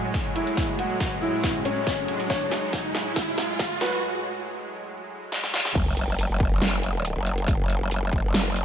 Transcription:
Already playing: A2 F#3 G#3 F#4 C#5 G#5, riser
0.14 kick, snare, closed hi-hat
0.36 E4, closed hi-hat
0.47 closed hi-hat
0.57 kick, snare, closed hi-hat
0.79 F#4, closed hi-hat
1.00 kick, snare, closed hi-hat
1.22 E4
1.44 kick, snare, closed hi-hat
1.65 C#4, closed hi-hat
1.87 kick, snare, closed hi-hat
2.08 closed hi-hat
2.20 closed hi-hat
2.30 C#5, kick, snare, closed hi-hat
2.52 snare, closed hi-hat
2.73 kick, snare, closed hi-hat
2.95 snare
3.16 kick, snare, closed hi-hat
3.38 snare, closed hi-hat
3.59 kick, snare, closed hi-hat
3.81 B4, snare, closed hi-hat
3.92 closed hi-hat
5.32 snare
5.44 snare
5.54 snare
5.65 snare
5.75 F#1, kick, closed hi-hat, crash, sub drop
5.97 closed hi-hat
6.19 F#1, closed hi-hat
6.30 F#1
6.40 kick
6.52 F#1
6.62 snare, closed hi-hat
6.83 closed hi-hat
7.05 closed hi-hat
7.16 F#1
7.26 closed hi-hat
7.38 closed hi-hat
7.48 kick, closed hi-hat
7.59 F#1
7.70 closed hi-hat
7.81 F#1
7.91 closed hi-hat
8.13 kick
8.24 F#1
8.34 snare, closed hi-hat
8.56 closed hi-hat

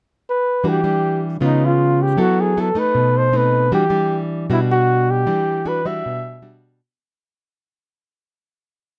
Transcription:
0.30 B4
0.64 E3 G3 D4 F#4
0.68 G4
0.84 G3 D4
1.41 C#3 G#3 B3 F4
1.45 D#4
1.65 F4
2.02 G4
2.17 F#3 B3 E4 F#4 A4
2.41 G#4
2.57 B3 E4 A4
2.75 A3 D#4 B4
2.95 B2
3.17 C5
3.33 A3 C4 D#4 B4
3.72 E3 G3 D4 F#4 G4
3.90 G3 D4
4.50 B2 G3 D4 E4 F#4
4.71 F#4
5.11 G4
5.26 E3 G3 D4
5.65 G3 D4 F#4 B4
5.85 G3 D4 F#4 E5
6.06 B2
6.42 G3 D4 F#4

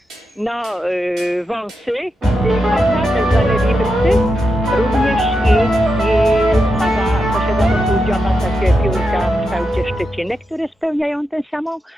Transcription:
0.10 closed hi-hat
0.64 closed hi-hat
1.17 closed hi-hat
1.69 closed hi-hat
2.21 B1 B2 B3 D4 F#4, kick, floor tom, shaker
2.49 D4 A4
2.64 G#4
2.76 F#1 B3 E5, floor tom, shaker
3.03 F#4 D5, shaker
3.18 shaker
3.29 B1 B3 C#5, kick, floor tom, shaker
3.58 D4, floor tom, shaker
3.73 A4
3.84 B4, shaker
3.98 floor tom
4.08 A1 A2 A3 E4 A4, kick, shaker
4.25 shaker
4.36 A1 A2, floor tom, shaker
4.65 C#4 B4, shaker
4.78 A4
4.90 E1 A3 G#5, floor tom, shaker
5.18 E4 F#5, shaker
5.33 shaker
5.45 A1 A3 E5, kick, floor tom, shaker
5.72 C#4, floor tom, shaker
5.86 D5
5.99 A4 E5, shaker
6.12 floor tom
6.25 E1 E4, shaker
6.40 shaker
6.52 D1 D2 D4 F#4 D5, kick, floor tom, shaker
6.79 D3 A4, shaker
7.06 A1 A2, floor tom, shaker
7.32 A3 D5, shaker
7.59 D1 A2 F#5, kick, floor tom, shaker
7.86 D3, floor tom, shaker
8.13 F#4, shaker
8.26 floor tom
8.40 D1 A3, shaker
8.54 shaker
8.66 E1 E2 G#3 B3 E4 G#4, kick, floor tom, shaker
8.93 G#3 A4, shaker
9.06 G#4, shaker
9.19 B1 E3 E5, floor tom, shaker
9.45 B3 B4, shaker
9.59 shaker
9.72 E1 E3, kick, floor tom, shaker
9.87 mid tom
9.99 G#3, floor tom, shaker
10.13 mid tom, shaker
10.26 E4, snare, shaker
10.40 floor tom, mid tom
10.51 B1 B3, shaker
10.66 shaker

